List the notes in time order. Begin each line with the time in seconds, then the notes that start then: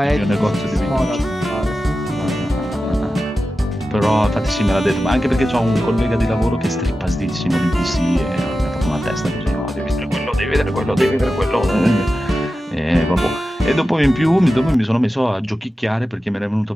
0.09 D2 D3 A3 D4 F#4 D5, kick, crash
0.22 snare
0.32 A1 A3 F#4, closed hi-hat
0.43 A3 D4 F#4 D5
0.53 F#4 A4 D5, snare, closed hi-hat
0.75 C#2 A3 C4 D4 F#4 E5, kick, closed hi-hat
0.97 D4 E4, kick, closed hi-hat
1.09 A3 D4 F#4 D5
1.18 D2 D4, kick, closed hi-hat
1.24 F#4
1.30 F#2
1.40 C2 A3 D4 F#4 A4 D5 E5, snare, closed hi-hat
1.45 F4
1.63 C#2 F#4, kick, closed hi-hat
1.84 D2 D3 A3 D4 F#4 E5, kick, closed hi-hat
2.05 A1 F#4, closed hi-hat
2.10 D4
2.17 A3 D4 F#4 B4, snare
2.28 D4 F#4 A4 D5, snare, closed hi-hat
2.49 B1 A3 C4 D4 F#4 D5, kick, closed hi-hat
2.62 snare
2.71 C#2 A3 D4, closed hi-hat
2.82 A3 D4 F#4 C#5
2.93 D2, kick, closed hi-hat
3.15 A3 D4 F#4 A4 D5, snare, closed hi-hat
3.36 F#1 B3, kick, closed hi-hat
3.59 G1 G2 B3 D4 G4 D5, kick, closed hi-hat
3.70 snare
3.81 D2 F#4, closed hi-hat
3.90 B3 D4 G4 B4
4.01 D4 G4 B4, snare, closed hi-hat
4.24 G1 B3 C4 D4 G4 D5, kick, closed hi-hat
4.46 D4 E4, kick, closed hi-hat
4.56 B3 D4 G4 D5
4.67 A1 D4, kick, closed hi-hat
4.79 B1
4.88 E1 B3 D4 G4 B4 D5, snare, closed hi-hat
5.11 D#1 C4, kick, closed hi-hat
5.33 E1 E3 B3 E4 G4 E5, kick, closed hi-hat
5.38 B3
5.44 snare
5.54 B1 F#4, closed hi-hat
5.59 A3
5.66 B3 E4 G4 E5, snare
5.75 E4 G4 B4, snare, closed hi-hat
5.81 G3
5.98 C#2 B3 E4 G4 E5, kick, closed hi-hat
6.20 D2 E4, kick, closed hi-hat
6.24 B3
6.31 B3 E4 G4 E5
6.42 E2, kick, closed hi-hat
6.63 B3 E4 G4 A4 B4, snare, closed hi-hat
6.85 C#2 D4, kick, closed hi-hat
7.07 D2 D3 A3 D4 F#4 D5, kick, closed hi-hat
7.19 snare
7.29 A1 F#4, closed hi-hat
7.39 A3 D4 F#4 D5
7.50 F#4 A4 D5, snare, closed hi-hat
7.72 C#2 A3 D4 F4 F#4 E5, kick, closed hi-hat
7.84 snare
7.94 D4 E4, kick, closed hi-hat
8.04 A3 D4 F#4 D5
8.16 D2 C4 D4, kick, closed hi-hat
8.27 F#2
8.36 C2 A3 D4 F#4 A4 C#5 D5, snare, closed hi-hat
8.60 C#2, kick, closed hi-hat
8.79 D2 D3 A3 D4 F#4 D5, kick, closed hi-hat
8.93 snare
9.02 A1 F#4, closed hi-hat
9.12 A3 D4 F#4 D5, snare
9.25 F#4 A4 D5, snare, closed hi-hat
9.46 B1 A3 D4 F#4 D5, kick, closed hi-hat
9.68 C#2 D4, closed hi-hat
9.79 A3 D4 F#4 D5
9.90 D2, kick, closed hi-hat
10.11 F#4 A4 C#5 D5 A5, snare, closed hi-hat
10.33 F#1 B3 F#5 D6, kick, closed hi-hat
10.54 G1 G2 B3 D4 G4 D5, kick, closed hi-hat
10.66 snare
10.76 D2 F#4, closed hi-hat
10.87 B3 D4 G4 D5
10.97 G4 A4 B4 D5, snare, closed hi-hat
11.19 F#1 B3 D4 G4 G#4 E5, kick, closed hi-hat
11.31 snare
11.42 E4 G4, kick, closed hi-hat
11.53 B3 D4 G4 D5
11.63 G1 D4, kick, closed hi-hat
11.68 F4
11.75 B1
11.85 C2 B3 D4 G4 B4 D5, snare, closed hi-hat
12.07 C#2, kick, closed hi-hat
12.29 D2 D3 A3 D4 F#4 A4 D5, kick, snare, crash
12.53 D4
12.94 D2 A3 D4 F#4 A4 D5, kick, snare
13.16 D2 A3 D4 F4 F#4 A4 D5, kick, snare
13.60 D2 A3 D4 F#4 A4 D5, kick, snare, crash
14.04 D2 D3 A3 D4 F#4 D5, kick, closed hi-hat
14.25 A1, closed hi-hat
14.37 A3 D4 F#4 D5, snare
14.46 C#2 E4 F#4 A4 D5, snare, closed hi-hat
14.58 A3 D4 F#4 D5
14.69 kick, closed hi-hat